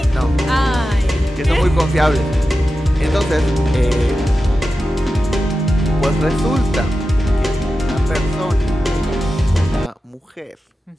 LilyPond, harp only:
\new Staff \with { instrumentName = "Harp" } { \time 4/4 \key f \dorian \tempo 4 = 170 d'8 r8 g'8 r8 ees'8 d'8 d'8 r8 | g'8 r8 ees'8 d'8 d'8 r8 g'8 r8 | ees'8 d'8 d'8 r8 g'8 bes'8 bes'8 g'8 | g'8 r8 f'8 ees'8 ees'8 ees''8 g'8 r8 |
f'8 ees'8 ees'8 ees''8 g'8 r8 f'8 ees'8 | ees'8 ees''8 g'8 r8 f'8 ees'8 ees'8 ees''8 | g'8 r8 f'8 ees'8 ees'8 r8 ees'8 ees''8 | }